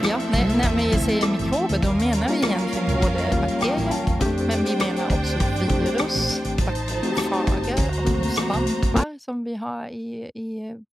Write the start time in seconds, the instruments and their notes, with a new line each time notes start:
Already playing: reed electric piano F3 A3 C4 E4, string section C4 A4 E5
0.03 cross-stick, closed hi-hat, high conga
0.20 closed hi-hat
0.33 fingered electric bass C2, kick, closed hi-hat
0.49 closed hi-hat
0.63 fingered electric bass E2, kick, closed hi-hat, muted conga
0.79 closed hi-hat
0.92 fingered electric bass D2, reed electric piano F3 A3 C4 E4, kick, closed hi-hat, low conga
1.08 closed hi-hat
1.21 muted fingered electric bass stroke, cross-stick, closed hi-hat, high conga
1.39 fingered electric bass G1, closed hi-hat, high conga
1.52 closed hi-hat
1.69 fingered electric bass D2, closed hi-hat
1.82 fingered electric bass D#2, string section C#4 A#4 F5, kick, closed hi-hat, muted conga
1.99 closed hi-hat
2.13 closed hi-hat, muted conga
2.27 reed electric piano G3 A#3 C#4 F4, closed hi-hat
2.42 cross-stick, closed hi-hat, high conga
2.58 closed hi-hat
2.72 muted fingered electric bass stroke, closed hi-hat
2.87 fingered electric bass C#2, closed hi-hat, low conga
3.02 fingered electric bass F2, kick, closed hi-hat, muted conga
3.18 closed hi-hat
3.30 fingered electric bass D#2, reed electric piano F#3 A#3 C#4 F4 F5, kick, closed hi-hat, low conga
3.36 reed electric piano G3
3.48 closed hi-hat
3.61 reed electric piano G5, muted fingered electric bass stroke, cross-stick, closed hi-hat, high conga
3.77 fingered electric bass A1, closed hi-hat, high conga
3.91 reed electric piano A5, closed hi-hat
4.07 fingered electric bass E2, kick, closed hi-hat
4.19 fingered electric bass F2, reed electric piano G#3 C4 D4 G4, string section D4 C5 G5, kick, closed hi-hat, muted conga
4.26 reed electric piano A3
4.37 closed hi-hat
4.51 closed hi-hat
4.66 closed hi-hat
4.80 cross-stick, closed hi-hat, high conga
4.96 cross-stick, closed hi-hat
5.10 fingered electric bass D2, kick, closed hi-hat
5.26 closed hi-hat
5.40 fingered electric bass G2, kick, closed hi-hat, muted conga
5.56 closed hi-hat
5.68 fingered electric bass F2, reed electric piano A3 C4 D4 G4, kick, closed hi-hat, low conga
5.86 closed hi-hat
5.98 muted fingered electric bass stroke, cross-stick, closed hi-hat, high conga
6.15 fingered electric bass A#1, closed hi-hat, high conga
6.29 closed hi-hat
6.44 fingered electric bass G#1, closed hi-hat
6.58 fingered electric bass A1, string section D#4 C5 A5, kick, closed hi-hat, muted conga
6.75 closed hi-hat
6.88 closed hi-hat, muted conga
7.02 reed electric piano A3 C4 D#4 F#4, closed hi-hat
7.11 reed electric piano G4
7.17 cross-stick, closed hi-hat, high conga
7.33 closed hi-hat
7.47 fingered electric bass G1, kick, closed hi-hat
7.63 closed hi-hat
7.76 fingered electric bass D2, string section F#4 C5 A#5, kick, closed hi-hat, muted conga
7.93 closed hi-hat
8.04 reed electric piano A3 A#3 C4 F#4, kick, closed hi-hat, low conga
8.23 closed hi-hat
8.36 muted fingered electric bass stroke, cross-stick, closed hi-hat, high conga
8.53 fingered electric bass C2, closed hi-hat, high conga
8.67 closed hi-hat
8.83 fingered electric bass F#1, kick, closed hi-hat
8.94 fingered electric bass G1, reed electric piano A#3 C4 F4 A4, string section F4 D5 A5, kick, closed hi-hat, muted conga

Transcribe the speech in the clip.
Ja, när, mm. när vi säger mikrober, då menar vi egentligen både bakterier, men vi menar också virus, bakteriofager och små svampar som vi har i, i,